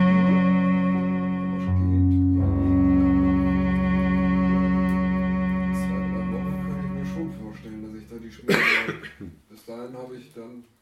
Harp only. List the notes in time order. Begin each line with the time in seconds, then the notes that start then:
Already playing: F#1 F#4 B4
0.27 D5
0.95 F#4
1.67 F#2
2.40 F#1 C#2
4.49 F#4 A#4
4.54 C#5